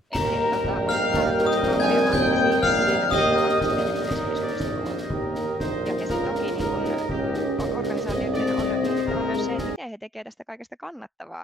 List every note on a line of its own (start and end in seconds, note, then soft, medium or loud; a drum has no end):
0.13 0.56 D#2 medium
0.13 3.83 G3 medium
0.13 3.83 D#4 medium
0.13 0.84 A#4 loud
0.13 3.82 A#4 medium
0.13 3.82 G5 medium
0.13 0.84 A#5 medium
0.13 0.89 A#5 medium
0.13 concert bass drum medium
0.13 snare medium
0.13 crash medium
0.38 0.47 A#3 medium
0.38 0.48 G4 medium
0.38 0.47 A#4 medium
0.52 snare medium
0.63 1.05 A#1 medium
0.63 1.10 G4 medium
0.63 concert bass drum medium
0.88 0.97 A#3 medium
0.88 0.97 G4 medium
0.88 0.97 A#4 medium
0.88 1.43 F5 loud
0.88 1.46 F6 medium
0.88 1.42 F6 loud
0.88 snare medium
1.13 1.55 D#2 loud
1.13 1.59 A#3 medium
1.13 concert bass drum medium
1.13 snare medium
1.38 1.47 A#3 medium
1.38 1.47 G4 medium
1.38 1.47 A#4 medium
1.38 snare medium
1.47 1.80 D#5 loud
1.47 1.77 D#6 medium
1.47 1.78 D#6 medium
1.51 snare medium
1.63 2.04 A#1 loud
1.63 2.64 C4 medium
1.63 concert bass drum medium
1.63 snare medium
1.79 2.11 G#5 loud
1.79 2.10 G#6 loud
1.88 1.97 A#3 medium
1.88 1.97 G4 medium
1.88 1.97 A#4 medium
2.13 2.54 D#2 loud
2.13 2.62 G5 loud
2.13 2.59 G6 medium
2.13 2.59 G6 loud
2.13 concert bass drum medium
2.13 snare medium
2.37 2.46 A#3 medium
2.37 2.47 G4 medium
2.37 2.46 A#4 medium
2.51 snare medium
2.62 3.04 A#1 loud
2.62 3.11 A#3 medium
2.62 3.08 F5 loud
2.62 3.12 F6 loud
2.62 3.09 F6 loud
2.62 concert bass drum medium
2.87 2.96 A#3 medium
2.87 2.96 G4 medium
2.87 2.96 A#4 medium
2.87 snare medium
3.10 3.53 D#2 loud
3.10 3.58 G4 loud
3.10 3.58 D#5 loud
3.10 4.10 D#6 loud
3.10 4.07 D#6 loud
3.10 concert bass drum medium
3.10 snare medium
3.36 3.46 A#3 medium
3.36 3.46 G4 medium
3.36 3.45 A#4 medium
3.36 snare medium
3.49 snare medium
3.61 4.03 A#1 medium
3.61 3.73 D#4 medium
3.61 4.07 D#5 medium
3.61 concert bass drum medium
3.61 snare medium
3.86 3.95 A#3 medium
3.86 3.95 G4 medium
3.86 3.95 A#4 medium
4.09 4.53 D#2 medium
4.09 5.07 D#4 medium
4.09 6.06 G4 medium
4.09 4.43 A#4 medium
4.09 6.06 D#5 medium
4.09 concert bass drum medium
4.09 snare medium
4.09 crash soft
4.35 4.45 A#3 soft
4.35 4.45 D#4 soft
4.35 4.45 G4 soft
4.35 snare medium
4.42 4.74 D5 medium
4.48 snare soft
4.60 5.02 A#1 medium
4.60 concert bass drum medium
4.60 snare medium
4.75 5.10 C5 medium
4.85 4.95 A#3 medium
4.85 4.95 D#4 medium
4.85 4.95 G4 soft
4.85 snare medium
4.98 snare soft
5.10 5.52 D#2 medium
5.10 5.57 G4 medium
5.10 5.60 A#4 medium
5.10 concert bass drum medium
5.35 5.44 A#3 medium
5.35 5.44 D#4 soft
5.35 5.44 G4 medium
5.35 snare medium
5.59 6.02 A#1 medium
5.59 6.06 D#4 medium
5.59 5.94 C5 medium
5.59 concert bass drum medium
5.59 snare medium
5.85 5.95 A#3 medium
5.85 5.94 D#4 medium
5.85 5.95 G4 medium
5.85 snare medium
5.97 snare soft
6.08 6.52 C#2 medium
6.08 6.56 F4 medium
6.08 8.05 G4 medium
6.08 6.55 A#4 medium
6.08 8.05 D#5 medium
6.08 concert bass drum medium
6.08 snare medium
6.35 6.44 A#3 medium
6.35 6.44 D#4 medium
6.35 6.44 G4 medium
6.35 snare medium
6.47 snare medium
6.58 6.97 C#2 medium
6.58 7.10 D#4 medium
6.58 7.05 A#4 medium
6.58 concert bass drum medium
6.58 snare medium
6.84 6.94 A#3 medium
6.84 6.93 D#4 medium
6.84 6.94 G4 medium
6.84 snare medium
6.97 snare medium
7.08 7.51 C#2 medium
7.08 7.58 C#4 medium
7.08 7.56 G4 medium
7.08 concert bass drum medium
7.34 7.43 A#3 medium
7.34 7.43 D#4 medium
7.34 7.43 G4 medium
7.34 snare medium
7.59 8.01 C#2 medium
7.59 8.05 A#3 medium
7.59 concert bass drum medium
7.59 snare medium
7.83 7.92 A#3 medium
7.83 7.92 D#4 medium
7.83 7.92 G4 medium
7.83 snare medium
7.96 snare medium
8.09 8.50 C2 medium
8.09 9.60 C4 medium
8.09 9.76 G#4 medium
8.09 8.20 D#5 loud
8.09 9.76 D#5 medium
8.09 concert bass drum medium
8.09 snare medium
8.09 crash soft
8.33 8.42 G#3 medium
8.33 8.42 D#4 medium
8.33 8.42 G#4 medium
8.33 8.80 D5 loud
8.33 snare medium
8.46 snare medium
8.58 9.00 C2 medium
8.58 concert bass drum medium
8.58 snare medium
8.82 8.92 G#3 medium
8.82 8.92 D#4 medium
8.82 8.92 G#4 medium
8.82 9.08 C5 medium
8.82 snare medium
8.96 snare soft
9.07 9.50 C2 medium
9.07 9.54 A#4 medium
9.07 concert bass drum medium
9.33 9.42 G#3 medium
9.33 9.42 D#4 medium
9.33 9.42 G#4 medium
9.33 snare medium
9.58 9.76 C2 medium
9.58 9.76 D#4 medium
9.58 9.76 G#4 medium
9.58 concert bass drum medium
9.58 snare medium